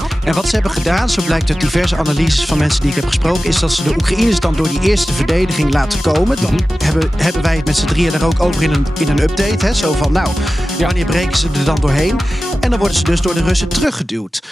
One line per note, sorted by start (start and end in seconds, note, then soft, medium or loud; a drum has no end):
0.00 0.07 D#1 medium
0.00 0.07 F4 medium
0.00 5.73 C6 medium
0.00 closed hi-hat medium
0.11 0.18 F3 loud
0.11 kick loud
0.11 clap loud
0.11 closed hi-hat medium
0.22 0.29 F1 medium
0.22 0.34 F#3 medium
0.22 closed hi-hat medium
0.33 0.39 F3 medium
0.33 open hi-hat loud
0.44 0.51 F1 medium
0.44 0.50 F4 loud
0.44 closed hi-hat medium
0.55 0.67 F3 medium
0.55 kick loud
0.55 closed hi-hat medium
0.65 0.72 F4 medium
0.65 closed hi-hat medium
0.76 0.83 G#1 medium
0.76 0.83 F3 loud
0.76 open hi-hat loud
0.87 0.94 G#1 medium
0.87 0.99 F#3 medium
0.87 closed hi-hat medium
0.98 1.04 F3 medium
0.98 kick loud
0.98 clap loud
0.98 closed hi-hat medium
1.09 1.15 F1 medium
1.09 1.15 F4 loud
1.09 open hi-hat medium
1.19 1.32 F3 medium
1.19 open hi-hat loud
1.30 1.37 F1 medium
1.30 1.37 F4 medium
1.30 closed hi-hat medium
1.41 1.47 F3 loud
1.41 kick loud
1.41 closed hi-hat medium
1.52 1.59 F1 medium
1.52 1.64 F#3 medium
1.52 closed hi-hat medium
1.62 1.69 F1 medium
1.62 1.69 F3 medium
1.62 open hi-hat loud
1.73 1.80 F1 medium
1.73 1.80 F4 loud
1.73 closed hi-hat medium
1.84 1.96 F3 medium
1.84 kick loud
1.84 clap loud
1.84 closed hi-hat medium
1.95 2.02 F1 medium
1.95 2.01 F4 medium
1.95 closed hi-hat medium
2.06 2.12 F3 loud
2.06 open hi-hat loud
2.16 2.23 F1 medium
2.16 2.29 F#3 medium
2.16 closed hi-hat medium
2.27 2.34 F3 medium
2.27 kick loud
2.27 closed hi-hat medium
2.38 2.44 F4 loud
2.38 closed hi-hat medium
2.49 2.56 F1 medium
2.49 2.61 F3 medium
2.49 open hi-hat loud
2.60 2.66 F2 medium
2.60 2.66 F4 medium
2.60 closed hi-hat medium
2.70 2.77 F3 loud
2.70 kick loud
2.70 clap loud
2.70 closed hi-hat medium
2.81 2.88 G#1 medium
2.81 2.94 F#3 medium
2.81 open hi-hat medium
2.92 2.98 F3 medium
2.92 open hi-hat loud
3.03 3.10 G#1 medium
3.03 3.09 F4 loud
3.03 closed hi-hat soft
3.14 3.26 F3 medium
3.14 kick loud
3.14 closed hi-hat medium
3.24 3.31 D#1 medium
3.24 3.31 F4 medium
3.24 closed hi-hat medium
3.35 3.42 D#1 medium
3.35 3.42 F3 loud
3.35 open hi-hat loud
3.46 3.53 D#1 medium
3.46 3.58 F#3 medium
3.46 closed hi-hat medium
3.57 3.63 F3 medium
3.57 kick loud
3.57 clap loud
3.57 closed hi-hat medium
3.68 3.74 F1 medium
3.68 3.74 F4 loud
3.68 closed hi-hat soft
3.78 3.91 F3 medium
3.78 open hi-hat loud
3.89 3.96 F1 medium
3.89 3.96 F4 medium
3.89 closed hi-hat medium
4.00 4.06 F3 loud
4.00 kick loud
4.00 closed hi-hat medium
4.11 4.23 F#3 medium
4.11 closed hi-hat soft
4.21 4.28 G#1 medium
4.21 4.28 F3 medium
4.21 open hi-hat loud
4.32 4.39 G#1 medium
4.32 4.39 F4 loud
4.32 closed hi-hat soft
4.43 4.55 F3 medium
4.43 kick loud
4.43 clap loud
4.43 closed hi-hat medium
4.54 4.61 F1 medium
4.54 4.60 F4 medium
4.54 open hi-hat medium
4.65 4.71 F3 loud
4.65 open hi-hat loud
4.75 4.82 F1 medium
4.75 4.88 F#3 medium
4.75 closed hi-hat soft
4.86 4.93 F3 medium
4.86 kick loud
4.86 closed hi-hat medium
4.97 5.04 F1 medium
4.97 5.03 F4 loud
4.97 open hi-hat medium
5.08 5.15 F1 medium
5.08 5.20 F3 medium
5.08 open hi-hat loud
5.19 5.25 F1 medium
5.19 5.25 F4 medium
5.19 closed hi-hat soft
5.29 5.36 F3 loud
5.29 kick loud
5.29 clap loud
5.29 closed hi-hat medium
5.40 5.47 F1 medium
5.40 5.53 F#3 medium
5.40 closed hi-hat soft
5.51 5.57 F3 medium
5.51 open hi-hat loud
5.62 5.69 F1 medium
5.62 5.68 F4 loud
5.62 closed hi-hat medium
5.73 5.79 F#3 loud
5.73 12.63 C#4 medium
5.73 kick loud
5.73 closed hi-hat medium
5.81 5.96 G#3 medium
5.81 12.63 F#4 medium
5.81 12.63 F#5 medium
5.81 closed hi-hat soft
5.94 6.01 F#1 medium
5.94 6.01 F#3 medium
5.94 open hi-hat loud
6.05 6.12 F#2 medium
6.05 6.11 F#4 loud
6.05 closed hi-hat soft
6.16 6.22 F#3 medium
6.16 kick loud
6.16 clap loud
6.16 closed hi-hat medium
6.27 6.33 G#1 medium
6.27 6.30 F#3 medium
6.27 open hi-hat medium
6.37 6.44 F#3 loud
6.37 open hi-hat loud
6.48 6.55 G#1 medium
6.48 6.60 G#3 medium
6.48 closed hi-hat soft
6.57 6.65 F#3 medium
6.57 12.63 C#6 medium
6.57 kick loud
6.57 closed hi-hat medium
6.70 6.77 C#2 medium
6.70 6.76 F#4 loud
6.70 closed hi-hat soft
6.80 6.87 C#2 medium
6.80 6.87 F#3 medium
6.80 open hi-hat loud
6.91 6.98 C#2 medium
6.91 6.95 F#3 medium
6.91 closed hi-hat medium
7.02 7.08 F#3 loud
7.02 kick loud
7.02 clap loud
7.02 closed hi-hat medium
7.13 7.20 F#1 medium
7.13 7.25 G#3 medium
7.13 closed hi-hat soft
7.24 7.30 F#3 medium
7.24 open hi-hat loud
7.34 7.41 F#1 medium
7.34 7.41 F#4 loud
7.34 closed hi-hat soft
7.45 7.52 F#3 medium
7.45 kick loud
7.45 closed hi-hat medium
7.56 7.60 F#3 medium
7.56 closed hi-hat medium
7.67 7.74 G#1 medium
7.67 7.73 F#3 loud
7.67 open hi-hat loud
7.78 7.84 G#1 medium
7.78 7.90 G#3 medium
7.78 closed hi-hat medium
7.88 7.95 F#3 medium
7.88 kick loud
7.88 clap loud
7.88 closed hi-hat medium
7.99 8.06 F#1 medium
7.99 8.06 F#4 loud
7.99 open hi-hat medium
8.10 8.16 F#3 medium
8.10 open hi-hat loud
8.21 8.28 F#1 medium
8.21 8.25 F#3 medium
8.21 closed hi-hat medium
8.32 8.38 F#3 loud
8.32 kick loud
8.32 closed hi-hat medium
8.42 8.49 F#1 medium
8.42 8.55 G#3 medium
8.42 closed hi-hat medium
8.53 8.60 F#1 loud
8.53 8.60 F#3 medium
8.53 open hi-hat loud
8.64 8.71 F#1 medium
8.64 8.70 F#4 loud
8.64 closed hi-hat medium
8.75 8.81 F#3 medium
8.75 kick loud
8.75 clap loud
8.75 closed hi-hat medium
8.86 8.92 F#1 medium
8.86 8.89 F#3 medium
8.86 closed hi-hat medium
8.96 9.03 F#3 loud
8.96 open hi-hat loud
9.07 9.14 F#1 medium
9.07 9.19 G#3 medium
9.07 closed hi-hat medium
9.18 9.24 F#3 medium
9.18 kick loud
9.18 closed hi-hat medium
9.29 9.35 F#4 loud
9.29 closed hi-hat medium
9.39 9.46 F#1 loud
9.39 9.46 F#3 medium
9.39 open hi-hat loud
9.50 9.57 F#2 medium
9.50 9.54 F#3 medium
9.50 closed hi-hat medium
9.61 9.67 F#3 loud
9.61 kick loud
9.61 clap loud
9.61 closed hi-hat medium
9.72 9.79 G#1 medium
9.72 9.84 G#3 medium
9.72 open hi-hat medium
9.83 9.89 F#3 medium
9.83 open hi-hat loud
9.93 10.00 G#1 medium
9.93 10.00 F#4 loud
9.93 closed hi-hat medium
10.04 10.11 F#3 medium
10.04 kick loud
10.04 closed hi-hat medium
10.15 10.22 C#2 medium
10.15 10.19 F#3 medium
10.15 closed hi-hat medium
10.26 10.33 C#2 medium
10.26 10.32 F#3 loud
10.26 open hi-hat loud
10.37 10.43 C#2 medium
10.37 10.49 G#3 medium
10.37 closed hi-hat medium
10.47 10.54 F#3 medium
10.47 kick loud
10.47 clap loud
10.47 closed hi-hat medium
10.58 10.65 F#1 medium
10.58 10.65 F#4 loud
10.58 closed hi-hat medium
10.69 10.75 F#3 medium
10.69 open hi-hat loud
10.80 10.87 F#1 medium
10.80 10.84 F#3 medium
10.80 closed hi-hat medium
10.90 10.97 F#3 loud
10.90 kick loud
10.90 closed hi-hat medium
11.01 11.14 G#3 medium
11.01 closed hi-hat medium
11.12 11.19 G#1 medium
11.12 11.19 F#3 medium
11.12 open hi-hat loud
11.23 11.30 G#1 medium
11.23 11.29 F#4 loud
11.23 closed hi-hat medium
11.34 11.40 F#3 medium
11.34 kick loud
11.34 clap loud
11.34 closed hi-hat medium
11.44 11.51 F#1 medium
11.44 11.48 F#3 medium
11.44 open hi-hat medium
11.55 11.62 F#3 loud
11.55 open hi-hat loud
11.66 11.73 F#1 medium
11.66 11.78 G#3 medium
11.66 closed hi-hat medium
11.77 11.83 F#3 medium
11.77 kick loud
11.77 closed hi-hat medium
11.88 11.94 F#1 medium
11.88 11.94 F#4 loud
11.88 open hi-hat medium
11.98 12.05 F#1 medium
11.98 12.02 F#3 medium
11.98 open hi-hat loud
12.09 12.16 F#1 medium
12.09 12.19 A#3 medium
12.09 closed hi-hat medium
12.20 12.26 A#3 medium
12.20 kick loud
12.20 clap loud
12.20 closed hi-hat medium
12.31 12.38 F#1 medium
12.31 12.35 F#3 medium
12.31 closed hi-hat medium
12.42 12.54 F#4 medium
12.42 open hi-hat loud
12.52 12.59 F#1 medium
12.52 12.56 F#3 medium
12.52 closed hi-hat medium
12.63 12.70 F3 loud
12.63 13.85 F3 medium
12.63 13.85 C4 medium
12.63 kick loud
12.63 closed hi-hat medium
12.74 12.86 F#3 medium
12.74 13.85 F4 medium
12.74 closed hi-hat medium
12.85 12.92 F1 medium
12.85 12.91 F3 medium
12.85 open hi-hat loud
12.96 13.02 F2 medium
12.96 12.99 F3 loud
12.96 13.85 C6 medium
12.96 closed hi-hat medium
13.03 13.13 F3 medium
13.03 13.85 F5 medium
13.03 kick loud
13.03 clap loud
13.03 closed hi-hat medium
13.17 13.24 G#1 medium
13.17 13.21 F3 medium
13.17 open hi-hat medium
13.28 13.34 F3 loud
13.28 open hi-hat loud
13.39 13.46 G#1 medium
13.39 13.51 F#3 medium
13.39 closed hi-hat medium
13.50 13.56 F3 medium
13.50 kick loud
13.50 closed hi-hat medium
13.60 13.67 D#1 medium
13.60 13.64 F3 loud
13.60 closed hi-hat medium
13.71 13.78 D#1 medium
13.71 13.78 F3 medium
13.71 open hi-hat loud
13.82 13.85 D#1 medium
13.82 13.85 F3 medium
13.82 closed hi-hat medium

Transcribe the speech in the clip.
En wat ze hebben gedaan, zo blijkt uit diverse analyses van mensen die ik heb gesproken, is dat ze de Oekraïners dan door die eerste verdediging laten komen. Dan mhm. hebben, hebben wij het met z'n drieën daar ook over in een, in een update. Hè? Zo van, nou, wanneer breken ze er dan doorheen? En dan worden ze dus door de Russen teruggeduwd.